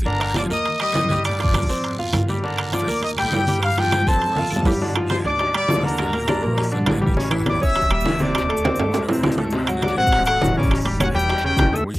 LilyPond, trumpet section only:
\new Staff \with { instrumentName = "Trumpet section" } { \time 4/4 \key g \minor \tempo 4 = 203 <bes' bes''>4 <d'' d'''>8 <ees'' ees'''>4 <ees'' ees'''>4. | <d'' d'''>8 <d'' d'''>2 r4. | <bes' bes''>4 <d'' d'''>4 <ees'' ees'''>8 <g' g''>4. | f''8 <g' g''>4 <a' a''>2 r8 |
r4 <c'' c'''>8 <d'' d'''>4 <d'' d'''>4 <bes' bes''>8~ | <bes' bes''>2~ <bes' bes''>8 r4. | r4 <d'' d'''>8 <e'' e'''>4 <e'' e'''>4 <d'' d'''>8~ | <d'' d'''>2~ <d'' d'''>8 r4. |
r4 <d'' d'''>8 <fis' fis''>4 <fis' fis''>4 <d'' d'''>8 | r4 <fis' fis''>8 <g' g''>4 <g' g''>4 <e'' e'''>8 | }